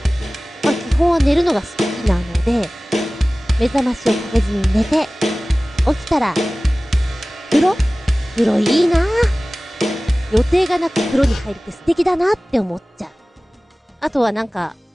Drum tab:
CC |----------------|----------------|----------------|----------------|
RD |x-x-x-x-x-x-x-x-|x-x-x-x-x-x-x-x-|x-x-x-x-x-x-x-x-|x-x-x-x-x-x-x-x-|
SD |-o--o-------o---|----o-------o---|-o--o-------o---|----o-------o---|
BD |o-----o-o-----o-|o-----o-o-----o-|o-----o-o-----o-|o-----o-o-----o-|

CC |--------------x-|----------------|
RD |x-x-x-x-x-x-x---|----------------|
SD |----o-------o---|----------------|
BD |o-----o-o-----o-|----------------|